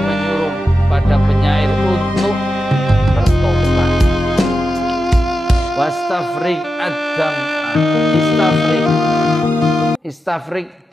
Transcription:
Already playing: fingered electric bass G1, felt piano G3, tenor saxophone D4, string section G4 F5 A#5
0.67 fingered electric bass F1
1.04 fingered electric bass G1, felt piano G3, tenor saxophone C4, string section D#5 C6
1.41 felt piano G3
1.78 felt piano G3
2.14 felt piano G3, tenor saxophone C4, snare
2.71 mid tom
2.89 fingered electric bass G1, mid tom
3.08 floor tom
3.21 tenor saxophone F4
3.25 fingered electric bass F1, felt piano F3, tenor saxophone D#4, string section G#4 F5 C6, kick, closed hi-hat
3.63 felt piano C4, closed hi-hat
4.00 felt piano F3, kick, closed hi-hat
4.38 felt piano C4, tenor saxophone F4, snare, closed hi-hat
4.75 closed hi-hat
5.12 fingered electric bass G#1, kick, closed hi-hat
5.50 kick, crash
6.64 tenor saxophone D4
7.75 felt piano D#3, tenor saxophone D#4, string section G4 F5 D#6
7.94 felt piano A#3
8.13 felt piano D#3
8.31 felt piano A#3
8.51 felt piano D#3
8.69 felt piano A#3
8.86 felt piano D#3, tenor saxophone F4
9.06 felt piano A#3
9.25 felt piano D#3
9.42 felt piano A#3
9.61 felt piano D#3, tenor saxophone F4
9.80 felt piano A#3

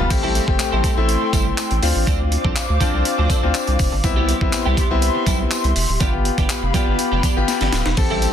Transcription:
0.10 sub bass A1, grand piano A3 C4 G4, analog synth pad A4 G5 C6, muted clean electric guitar stroke, kick, closed hi-hat, crash, tambourine
0.23 clean electric guitar G3 C4 E4 A4
0.35 clean electric guitar G3 C4 E4 A4, closed hi-hat, tambourine
0.48 sub bass G1, grand piano A3 C4 G4, muted clean electric guitar stroke, kick
0.59 muted clean electric guitar stroke, clap, closed hi-hat, tambourine
0.72 sub bass A1, clean electric guitar G3 C4 E4 A4
0.84 clean electric guitar G3 C4 E4 A4, kick, closed hi-hat, tambourine
0.97 sub bass A1, grand piano A3 C4 E4, muted clean electric guitar stroke
1.09 closed hi-hat, tambourine
1.22 muted clean electric guitar stroke
1.33 sub bass G1, clean electric guitar G3 C4 E4 A4, kick, closed hi-hat, tambourine
1.46 muted clean electric guitar stroke
1.58 muted clean electric guitar stroke, clap, closed hi-hat, tambourine
1.71 sub bass A1, muted clean electric guitar stroke, closed hi-hat
1.82 sub bass D2, grand piano C4 D4 F4, analog synth pad C5 F5 D6, open hi-hat, tambourine
1.95 sub bass A1, muted clean electric guitar stroke
2.07 sub bass D2, clean electric guitar F3 C4 D4 A4, kick, closed hi-hat, tambourine
2.20 muted clean electric guitar stroke
2.31 muted clean electric guitar stroke, closed hi-hat
2.44 sub bass C2, clean electric guitar F3 C4 D4 A4, kick
2.56 muted clean electric guitar stroke, clap, closed hi-hat, tambourine
2.69 sub bass D2, muted clean electric guitar stroke
2.80 clean electric guitar F3 C4 D4 A4, grand piano C4 D4 F4, kick, closed hi-hat, tambourine
2.93 sub bass C2, clean electric guitar F3 C4 D4 A4
3.05 muted clean electric guitar stroke, closed hi-hat, tambourine
3.18 sub bass D2, clean electric guitar F3 C4 D4 A4
3.30 clean electric guitar F3 C4 D4 A4, kick, closed hi-hat, tambourine
3.43 sub bass D2, grand piano C4 D4 F4, muted clean electric guitar stroke
3.54 muted clean electric guitar stroke, clap, closed hi-hat, tambourine
3.67 sub bass C2, muted clean electric guitar stroke, closed hi-hat
3.79 sub bass F1, kick, open hi-hat, tambourine
3.92 sub bass G1, muted clean electric guitar stroke
4.04 sub bass C2, grand piano B3 C4 E4, analog synth pad G4 E5 C6, muted clean electric guitar stroke, kick, closed hi-hat, tambourine
4.16 clean electric guitar G3 B3 E4 G4
4.28 clean electric guitar G3 B3 E4 G4, closed hi-hat
4.41 sub bass B1, grand piano B3 C4 E4, muted clean electric guitar stroke, kick
4.53 muted clean electric guitar stroke, clap, closed hi-hat, tambourine
4.66 sub bass C2, clean electric guitar G3 B3 E4 G4
4.77 clean electric guitar G3 B3 E4 G4, kick, closed hi-hat, tambourine
4.90 sub bass C2, grand piano B3 C4 E4, muted clean electric guitar stroke
5.02 closed hi-hat, tambourine
5.15 muted clean electric guitar stroke
5.26 sub bass B1, clean electric guitar G3 B3 E4 G4, kick, closed hi-hat, tambourine
5.40 muted clean electric guitar stroke
5.51 muted clean electric guitar stroke, clap, closed hi-hat, tambourine
5.64 sub bass C2, muted clean electric guitar stroke, closed hi-hat
5.76 sub bass E1, open hi-hat, tambourine
5.89 sub bass D1, muted clean electric guitar stroke
6.00 sub bass G1, clean electric guitar F3 B3 D4 G4, grand piano B3 F4 G4, analog synth pad G4 F5 B5, kick, closed hi-hat, tambourine
6.13 muted clean electric guitar stroke
6.25 muted clean electric guitar stroke, closed hi-hat
6.38 sub bass G1, clean electric guitar F3 B3 D4 G4, kick, closed hi-hat
6.49 muted clean electric guitar stroke, clap, closed hi-hat, tambourine
6.63 sub bass F1, muted clean electric guitar stroke
6.74 clean electric guitar F3 B3 D4 G4, grand piano B3 F4 G4, kick, closed hi-hat, tambourine
6.87 sub bass G1, clean electric guitar F3 B3 D4 G4
6.99 muted clean electric guitar stroke, closed hi-hat, tambourine
7.12 sub bass F1, clean electric guitar F3 B3 D4 G4
7.23 clean electric guitar F3 B3 D4 G4, kick, closed hi-hat, tambourine
7.36 sub bass G1, grand piano B3 F4 G4, muted clean electric guitar stroke
7.48 muted clean electric guitar stroke, snare, closed hi-hat, tambourine
7.61 sub bass G1, clean electric guitar F3 B3 D4 G4, snare, closed hi-hat
7.72 sub bass D1, muted clean electric guitar stroke, snare, closed hi-hat, tambourine
7.86 sub bass E1, muted clean electric guitar stroke, snare
7.97 sub bass A1, grand piano C4 G4 A4, analog synth pad A4 G5 C6, muted clean electric guitar stroke, kick, crash, tambourine
8.11 clean electric guitar G3 C4 E4 A4
8.22 clean electric guitar G3 C4 E4 A4, closed hi-hat, tambourine

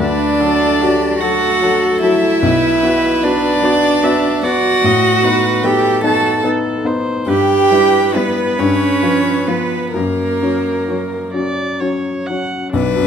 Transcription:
Already playing: cello D4, violin D5
0.00 grand piano D2, viola B4
0.40 grand piano F#3 F#4 A4, viola A4
0.81 grand piano F#3 F#4 A4, viola G4
1.20 grand piano F#3 F#4 A4, cello F#4, viola A4, violin F#5
1.61 grand piano F#3 F#4 A4
2.01 grand piano F#3 F#4 A4, cello E4, violin E5
2.43 grand piano B1, viola B4
2.83 grand piano B3 F#4 B4
3.23 grand piano B3 F#4 B4, cello D4, violin D5
3.62 grand piano B3 F#4 B4, viola D5
4.03 grand piano B3 F#4 B4, viola E5
4.42 grand piano B3 F#4 B4, cello F#4, viola D5, violin F#5
4.84 grand piano A2, viola D#5
5.24 grand piano B3 D#4 B4, viola B4
5.63 grand piano B3 D#4 B4, cello G4, viola A4, violin G5
6.04 grand piano B3 D#4 B4, viola F#4, cello A4, violin A5
6.44 grand piano B3 D#4 B4, viola A4
6.85 grand piano B3 D#4 B4, viola C5
7.26 grand piano G2, cello G4, viola B4, violin G5
7.71 grand piano G3 E4 B4
8.15 grand piano G3 E4 B4, cello B3, violin B4
8.59 grand piano G2, cello C#4, violin C#5
9.02 grand piano F3 F4 B4
9.48 grand piano F3 F4 B4, cello B3, violin B4
9.92 grand piano F#2, cello A#3, violin A#4, viola A#4
10.41 grand piano F#3 C#4 C#5
10.88 grand piano F#3 C#4 C#5
11.33 grand piano F#3 C#4 C#5, viola D5
11.80 grand piano F#3 C#4 C#5, viola C#5
12.26 grand piano F#3 C#4, viola F#5
12.30 grand piano C#5
12.73 grand piano B1, cello F#3, viola D4, violin B4
12.96 grand piano F#2

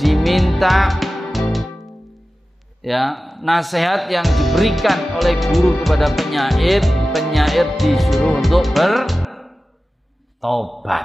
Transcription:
0.04 analog synth bass G1, string section E3 B3 D4 G4, kick, closed hi-hat
0.26 closed hi-hat
0.38 kick, closed hi-hat
0.70 analog synth bass E1, kick, closed hi-hat
0.90 closed hi-hat
1.02 snare, closed hi-hat
1.34 analog synth bass A1, string section E3 A3 C4 G4, closed hi-hat
1.55 closed hi-hat
4.24 analog synth bass E1, string section E3 B3 D4 G4 E5 D6, vibraphone E5, kick, closed hi-hat, crash, shaker
4.28 string section G4
4.57 closed hi-hat, shaker
4.78 closed hi-hat
4.89 vibraphone D5, snare, closed hi-hat, shaker
5.08 analog synth bass G1
5.20 analog synth bass G1, string section E3 B3 D4 G4, vibraphone B4, closed hi-hat, shaker
5.42 closed hi-hat
5.54 kick, closed hi-hat, shaker
5.86 analog synth bass E1, kick, closed hi-hat, shaker
6.06 closed hi-hat
6.18 snare, closed hi-hat, shaker
6.38 closed hi-hat
6.50 analog synth bass A1, string section E3 A3 C4 G4 A4 G5 C6, kick, closed hi-hat, shaker
6.70 closed hi-hat, shaker
6.81 string section E3 A3 C4 G4, vibraphone E5, kick, closed hi-hat, shaker
7.15 closed hi-hat, shaker
7.35 kick, closed hi-hat
7.46 vibraphone D5, snare, closed hi-hat, shaker
7.67 analog synth bass G1
7.78 analog synth bass G1, string section E3 A3 C4 G4, vibraphone C5, closed hi-hat, shaker
7.99 kick, closed hi-hat
8.12 closed hi-hat, shaker
8.44 analog synth bass A1, kick, closed hi-hat, shaker
8.64 closed hi-hat
8.76 snare, closed hi-hat, shaker
8.96 closed hi-hat
9.08 analog synth bass F1, closed hi-hat, shaker

